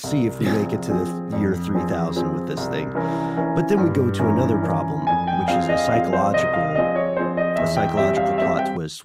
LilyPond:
\new Staff \with { instrumentName = "Upright piano" } { \time 3/4 \key f \minor \tempo 4 = 144 << { r2. | r2. | r2. | r2. |
aes''8 g''8 f''8 ees''8 f''8 c''8 | ees''8 f''8 ees''8 des''8 c''8 ees''8 | e''8 g''8 e''8 f''8 e''8 g''8 | } \\ { c,4 <f c' aes'>4 <f c' aes'>4 | f,4 <f c' aes'>4 <f c' aes'>4 | c,4 <e des' bes'>4 <e des' bes'>4 | g,4 <e des' bes'>4 <e des' bes'>4 |
f,4 <f c' aes'>4 <f c' aes'>4 | c,4 <f c' aes'>4 <f c' aes'>4 | e,4 <g c' g'>4 <g c' g'>4 | } >> }